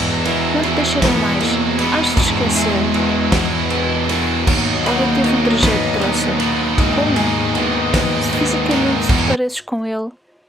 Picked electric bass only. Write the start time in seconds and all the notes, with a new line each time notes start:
Already playing: E2
1.02 E2
2.17 E2
3.32 E2
4.47 D#2
5.63 D#2
6.78 D#2
7.94 D#2
9.09 E2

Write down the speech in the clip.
Não te deixarei mais, has de esquecê-lo. Ela teve um trajeto de troça. Como? Se fisicamente te pareces com ele,